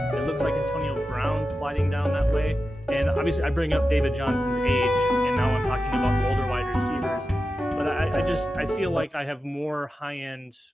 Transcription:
Already playing: upright bass B2, flugelhorn F#5
0.11 felt piano G#4, flugelhorn D5
0.25 upright bass D3
0.39 upright bass A1, felt piano C#4, flugelhorn B4
0.81 upright bass A1
0.94 flugelhorn A4, felt piano A4
1.09 upright bass G#1
1.24 felt piano C#4
1.50 upright bass E2
1.77 upright bass F#2, felt piano A4
2.05 felt piano C#4
2.19 upright bass A1
2.33 felt piano A4
2.47 upright bass A2
2.88 felt piano C#4
3.02 upright bass E2
3.16 felt piano G#4
3.30 upright bass C#2
3.72 upright bass C#2, felt piano C#4
3.99 upright bass A2, felt piano G#4
4.26 upright bass G1, felt piano B3, flugelhorn B4
4.68 upright bass G2
4.82 felt piano G4
4.95 upright bass G1
5.10 felt piano B3
5.37 upright bass G1, flugelhorn A4
5.64 upright bass G1, flugelhorn G4, felt piano G4
5.92 felt piano B3
6.05 upright bass G1
6.20 felt piano G4
6.32 upright bass F#1
6.48 flugelhorn F#4
6.74 upright bass G2, felt piano B3
7.02 upright bass G1, flugelhorn E4, felt piano G4
7.29 upright bass G2, flugelhorn G4
7.58 felt piano D4, flugelhorn F#4
7.71 upright bass E2
7.86 flugelhorn F#4, felt piano A4
7.99 upright bass G2
8.13 upright bass F#1, felt piano C#4
8.55 upright bass F#1
8.69 felt piano A4
8.82 upright bass E1
8.96 felt piano C#4

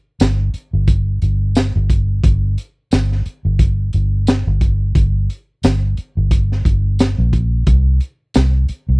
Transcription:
0.20 fingered electric bass G1, snare, closed hi-hat, tambourine
0.54 muted fingered electric bass stroke, closed hi-hat
0.73 fingered electric bass G1
0.88 kick, closed hi-hat
1.22 fingered electric bass G1, closed hi-hat
1.55 snare, closed hi-hat, tambourine
1.76 fingered electric bass G1
1.90 kick, closed hi-hat
2.24 fingered electric bass G1, kick, closed hi-hat
2.58 closed hi-hat
2.91 fingered electric bass G1, snare, closed hi-hat, tambourine
3.12 snare
3.26 muted fingered electric bass stroke, closed hi-hat
3.45 fingered electric bass G1
3.59 kick, closed hi-hat
3.93 fingered electric bass G1, closed hi-hat
4.27 snare, closed hi-hat, tambourine
4.47 fingered electric bass G1
4.61 kick, closed hi-hat
4.95 fingered electric bass G1, kick, closed hi-hat
5.30 closed hi-hat
5.63 fingered electric bass G1, snare, closed hi-hat, tambourine
5.97 muted fingered electric bass stroke, closed hi-hat
6.17 fingered electric bass G1
6.31 kick, closed hi-hat
6.52 snare
6.65 fingered electric bass G1, kick, closed hi-hat
6.99 snare, closed hi-hat, tambourine
7.18 fingered electric bass A#1
7.33 kick, closed hi-hat
7.67 fingered electric bass C2, kick, closed hi-hat
8.00 closed hi-hat
8.34 fingered electric bass C2, snare, closed hi-hat, tambourine
8.69 muted fingered electric bass stroke, closed hi-hat
8.89 fingered electric bass C2

